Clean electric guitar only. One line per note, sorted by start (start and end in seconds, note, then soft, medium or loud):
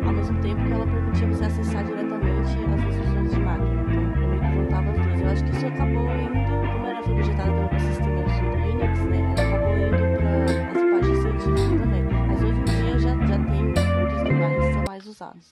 0.01 0.29 F2 medium
0.01 0.30 E3 medium
0.01 0.30 A3 medium
0.01 0.27 C4 medium
0.29 0.58 A3 soft
0.29 0.57 C4 medium
0.33 0.56 E3 soft
0.56 0.84 F2 medium
0.56 0.85 E3 medium
0.56 0.85 A3 medium
0.60 0.82 C4 medium
0.84 1.12 E3 soft
0.84 1.13 A3 soft
0.84 1.12 C4 soft
1.12 1.39 F2 medium
1.12 1.40 E3 medium
1.12 1.39 A3 medium
1.12 1.38 C4 medium
1.39 1.67 E3 soft
1.39 1.68 A3 soft
1.39 1.67 C4 medium
1.66 1.94 F2 medium
1.66 1.95 E3 medium
1.66 1.94 A3 medium
1.66 1.92 C4 medium
1.93 2.21 E3 soft
1.93 2.22 A3 soft
1.93 2.21 C4 medium
2.21 2.49 C3 medium
2.21 2.49 G3 medium
2.21 2.50 A#3 medium
2.21 2.48 E4 medium
2.49 2.76 G3 soft
2.49 2.77 A#3 soft
2.49 2.77 E4 medium
2.76 3.04 C3 medium
2.76 3.04 G3 medium
2.76 3.05 A#3 medium
2.76 3.03 E4 medium
3.04 3.31 G3 soft
3.04 3.32 A#3 soft
3.04 3.32 E4 medium
3.31 3.59 C3 medium
3.31 3.60 G3 medium
3.31 3.59 A#3 medium
3.31 3.58 E4 medium
3.59 3.86 G3 soft
3.59 3.88 A#3 soft
3.59 3.87 E4 soft
3.86 4.14 C3 medium
3.86 4.15 G3 medium
3.86 4.14 A#3 medium
3.86 4.12 E4 medium
4.13 4.42 A#3 medium
4.13 4.41 E4 medium
4.17 4.44 G3 soft
4.41 4.69 D3 medium
4.41 4.70 C4 medium
4.41 4.69 F4 medium
4.41 4.67 A4 medium
4.68 4.96 C4 soft
4.68 4.97 F4 soft
4.68 4.96 A4 soft
4.95 5.24 D3 medium
4.95 5.25 C4 medium
4.95 5.25 F4 medium
4.95 5.23 A4 medium
5.24 5.53 F4 soft
5.24 5.52 A4 soft
5.28 5.52 C4 soft
5.52 5.79 D3 medium
5.52 5.80 C4 medium
5.52 5.80 F4 medium
5.52 5.78 A4 medium
5.79 6.08 F4 soft
5.79 6.07 A4 medium
5.83 6.07 C4 soft
6.06 6.34 D3 medium
6.06 6.35 C4 medium
6.06 6.35 F4 medium
6.06 6.33 A4 medium
6.34 6.62 D4 soft
6.34 6.62 F4 soft
6.34 6.62 A#4 medium
6.62 6.89 G3 medium
6.62 6.90 D4 medium
6.62 6.90 F4 medium
6.62 6.88 A#4 medium
6.89 7.17 D4 soft
6.89 7.18 F4 soft
6.89 7.17 A#4 soft
7.17 7.44 G3 medium
7.17 7.45 D4 medium
7.17 7.45 F4 medium
7.17 7.43 A#4 medium
7.44 7.71 D4 soft
7.44 7.72 F4 soft
7.44 7.72 A#4 soft
7.71 7.99 G3 medium
7.71 7.99 D4 medium
7.71 7.99 F4 medium
7.71 7.97 A#4 medium
7.98 8.26 D4 soft
7.98 8.27 F4 soft
7.98 8.26 A#4 medium
8.25 8.53 G3 medium
8.25 8.54 D4 medium
8.25 8.54 F4 medium
8.25 8.52 A#4 medium
8.53 8.80 D4 soft
8.53 8.81 F4 soft
8.53 8.81 A#4 medium
8.80 9.08 F3 medium
8.80 9.09 C4 medium
8.80 9.09 E4 medium
8.80 9.07 A4 medium
9.08 9.35 C4 soft
9.08 9.36 E4 medium
9.08 9.36 A4 medium
9.36 9.64 F3 medium
9.36 9.64 C4 medium
9.36 9.63 E4 medium
9.36 9.60 A4 medium
9.62 9.90 C4 soft
9.62 9.91 E4 soft
9.62 9.90 A4 soft
9.90 10.18 F3 medium
9.90 10.19 C4 medium
9.90 10.19 E4 medium
9.94 10.17 A4 medium
10.18 10.45 C4 soft
10.18 10.47 E4 soft
10.18 10.46 A4 soft
10.45 10.73 F3 medium
10.45 10.74 C4 medium
10.45 10.74 E4 medium
10.45 10.71 A4 medium
10.72 11.01 C4 soft
10.72 11.01 E4 soft
10.72 11.01 A4 soft
10.99 11.27 C3 medium
10.99 11.28 G3 medium
10.99 11.28 A#3 medium
10.99 11.26 E4 medium
11.27 11.55 A#3 soft
11.27 11.55 E4 soft
11.31 11.54 G3 soft
11.55 11.83 C3 medium
11.55 11.83 G3 medium
11.55 11.83 A#3 medium
11.55 11.81 E4 medium
11.82 12.09 G3 soft
11.82 12.10 A#3 soft
11.82 12.10 E4 soft
12.09 12.37 C3 medium
12.09 12.38 G3 medium
12.09 12.38 A#3 medium
12.09 12.36 E4 medium
12.38 12.65 G3 soft
12.38 12.66 A#3 soft
12.38 12.65 E4 medium
12.66 12.93 C3 medium
12.66 12.93 G3 medium
12.66 12.93 A#3 medium
12.66 12.91 E4 medium
12.92 13.20 G3 soft
12.92 13.21 A#3 soft
12.92 13.20 E4 medium
13.20 13.48 D3 medium
13.20 13.48 A3 medium
13.20 13.47 C4 medium
13.20 13.45 F4 medium
13.46 13.74 A3 soft
13.46 13.75 C4 medium
13.46 13.75 F4 medium
13.74 14.02 D3 medium
13.74 14.03 A3 medium
13.74 14.02 C4 medium
13.74 14.00 F4 medium
14.01 14.30 C4 soft
14.01 14.29 F4 soft
14.05 14.30 A3 soft
14.30 14.57 D3 medium
14.30 14.58 A3 medium
14.30 14.58 C4 medium
14.34 14.56 F4 medium
14.57 14.85 A3 soft
14.57 14.86 C4 soft
14.57 14.85 F4 medium